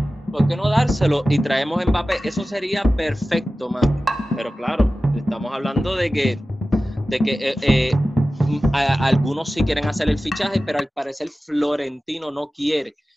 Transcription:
0.28 taiko high
0.39 taiko low-mid, taiko mid, taiko high
0.64 taiko low-mid, taiko mid
0.77 taiko low-mid, taiko mid, taiko high
0.89 taiko, taiko high
1.01 taiko low-mid, taiko mid
1.26 taiko low-mid, taiko mid, taiko high
1.38 taiko high
1.51 taiko high
1.76 taiko high
1.87 taiko, taiko low-mid, taiko high
2.12 taiko rim
2.24 taiko high
2.37 taiko high
2.73 taiko high
2.85 taiko, taiko high
3.09 taiko low-mid
3.22 taiko high
3.34 taiko high
3.46 taiko high
3.71 taiko high
3.82 taiko, taiko mid, taiko high
4.07 taiko rim
4.19 taiko high
4.31 taiko high
4.68 taiko high
4.79 taiko, taiko high
5.04 taiko mid
5.16 taiko high
5.28 taiko high
5.40 taiko high
5.64 taiko high
5.76 taiko, taiko low-mid, taiko high
6.01 taiko low-mid
6.12 taiko low-mid, taiko high
6.25 taiko low-mid, taiko high
6.50 taiko low-mid
6.61 taiko low-mid, taiko high
6.72 taiko, taiko low-mid, taiko high
6.85 taiko low-mid
6.97 taiko low-mid
7.09 taiko high
7.20 taiko high
7.32 taiko high
7.57 taiko high
7.68 taiko, taiko low-mid, taiko mid, taiko high
7.92 taiko low-mid, taiko mid
8.05 taiko high
8.17 taiko low-mid, taiko mid, taiko high
8.40 taiko low-mid, taiko mid
8.52 taiko high
8.64 taiko, taiko low-mid, taiko mid, taiko high
8.89 taiko low-mid, taiko mid
9.00 taiko low-mid, taiko mid, taiko high
9.12 taiko low-mid, taiko mid, taiko high
9.24 taiko high
9.48 taiko high
9.59 taiko, taiko low-mid, taiko high
9.84 taiko low-mid, taiko high
9.96 taiko high
10.07 taiko, taiko low-mid, taiko high
10.31 taiko rim, taiko high
10.43 taiko high
10.55 taiko low-mid, taiko high

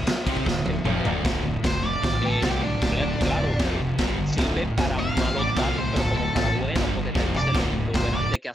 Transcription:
0.07 muted distorted electric guitar stroke, muted fingered electric bass stroke, snare, ride
0.26 C2 C3 C4, kick, ride
0.37 kick
0.46 D1 D2, kick, snare
0.66 D1 D2, high tom
0.84 F1 F2 F3, mid tom
1.05 D1 D2 D3, floor tom
1.24 D1 D2 A2 D3, kick, snare, crash
1.43 D2 A2
1.63 F1 D2 A2 C5, kick, snare, crash
1.82 D2 A2 D5
2.02 A1 D2 A2, kick, snare, crash
2.22 D2 A2 A4
2.41 C2 D2 A2 D3 G4, kick, snare, crash
2.62 D2 A2 D4
2.82 D1 D2 A2, kick, snare, crash
3.02 D2 A2
3.20 E1 D2 A2, kick, snare, crash
3.41 D2 A2
3.59 F1 F2 C3 F3, kick, snare, crash
3.80 F2 C3
3.98 G1 G2 D3 G3, kick, snare, crash
4.18 G2 D3
4.37 D1 D2 A2 D3, kick, snare, crash
4.58 D2 A2
4.77 F1 D2 A2, kick, snare, crash
4.98 D2 A2 F5
5.17 A1 D2 A2, kick, snare, crash
5.37 D2 A2 D5
5.56 C2 D2 A2 D3 F5, kick, snare, crash
5.75 D2 A2 C5
5.95 D1 D2 A2 A4, kick, snare, crash
6.14 D2 A2 A4
6.36 A1 D2 A2, kick, snare, crash
6.56 D2 A2
6.75 G1 G2 D3 G3, kick, snare, crash
6.95 G2 D3
7.15 F1 F2 C3 F3, kick, snare
7.35 F2 C3 D5, floor tom
7.54 D1 D2 A2 D3, kick, snare, crash
7.74 D2 A2
7.93 F1 D2 A2 C5, kick, snare, crash
8.13 D2 A2 D5

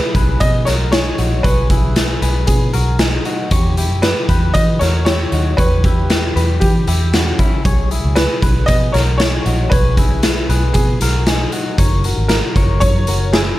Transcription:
Already playing: E4 G#4 B4
0.15 B1 G#4 B4, kick, closed hi-hat
0.40 B2 D#5, kick, closed hi-hat
0.65 B1 F#4 A#4 C#5, snare, closed hi-hat
0.92 D#4 G#4 C#5, snare, closed hi-hat
1.18 A#1 D#4 F#4, closed hi-hat
1.43 B1 G#4 B4 C#5, kick, closed hi-hat
1.70 E4 G#4, kick, closed hi-hat
1.96 snare, closed hi-hat
2.22 B1 G#4 B4, closed hi-hat
2.47 B2 G#4, kick, closed hi-hat
2.73 B1 F#4 A#4, closed hi-hat
2.99 D#4 G#4, snare, closed hi-hat
3.25 D#4 F#4, closed hi-hat
3.51 E2 G4 C#5, kick, closed hi-hat
3.77 E4 G4, closed hi-hat
3.90 F#2
4.02 B4, snare, closed hi-hat
4.29 E2 G4 B4, kick, closed hi-hat
4.54 E3 D#5, kick, closed hi-hat
4.79 E2 F#4 A#4 C#5, snare, closed hi-hat
5.05 E4 G4 C#5, snare, closed hi-hat
5.32 D#2 D#4 F#4, closed hi-hat
5.57 E2 G4 B4 C#5, kick, closed hi-hat
5.84 E4 G4, kick, closed hi-hat
6.10 snare, closed hi-hat
6.36 E2 G4 B4, closed hi-hat
6.60 E3 G4, kick, closed hi-hat
6.87 E2 E4 G4, closed hi-hat
7.13 C#4 F#4, snare, closed hi-hat
7.39 C#4 E4, kick, closed hi-hat
7.65 B1 G#4 C#5, kick, closed hi-hat
7.91 E4 G#4, closed hi-hat
8.04 C#2
8.15 B4, snare, closed hi-hat
8.42 B1 G#4 B4, kick, closed hi-hat
8.66 B2 D#5, kick, closed hi-hat
8.92 B1 F#4 A#4 C#5, snare, closed hi-hat
9.18 D#4 G#4 C#5, snare, closed hi-hat
9.46 A#1 D#4 F#4, closed hi-hat
9.70 B1 G#4 B4 C#5, kick, closed hi-hat
9.97 E4 G#4, kick, closed hi-hat
10.23 snare, closed hi-hat
10.49 B1 G#4 B4, closed hi-hat
10.74 B2 G#4, kick, closed hi-hat
11.01 B1 F#4 A#4, snare, closed hi-hat
11.26 D#4 G#4, snare, closed hi-hat
11.52 D#4 F#4, closed hi-hat
11.78 F#1 A#4 C#5, kick, closed hi-hat
12.04 F#4 A#4, closed hi-hat
12.18 G#1
12.28 A#4, snare, closed hi-hat
12.56 F#1 A#4 C#5, kick, closed hi-hat
12.80 F#2 C#5, kick, closed hi-hat
13.07 F#1 F#4 A#4, closed hi-hat
13.33 E4 G#4, snare, closed hi-hat

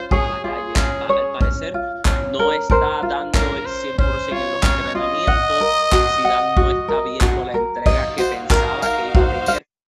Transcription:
Already playing: C#4 F4 C5
0.11 G#4 C#5, kick
0.44 F4 G#4
0.76 C#4, kick, clap
1.09 C#5
1.41 C#4, kick
1.74 F4
2.05 C#4, kick, clap
2.39 A#4
2.70 A#4 C5, kick
3.02 F4
3.34 C#4 A#4, kick, clap
3.66 C5
3.98 C#4 C5, kick
4.31 F4 C#5
4.63 C#4, kick, clap
4.95 F4 D#5
5.27 D#5 F#5, kick
5.60 A#4
5.92 F#4, kick, clap
6.25 F#5
6.57 F#4, kick
6.88 A#4
7.21 F#4, kick, clap
7.54 A#4
7.86 D#4 F#4 D#5 F5, kick, crash
8.18 F#4 C5, tambourine
8.50 A#4, kick, clap
8.82 A#4 F5, tambourine
9.15 F#4 C5, kick
9.46 F5, tambourine

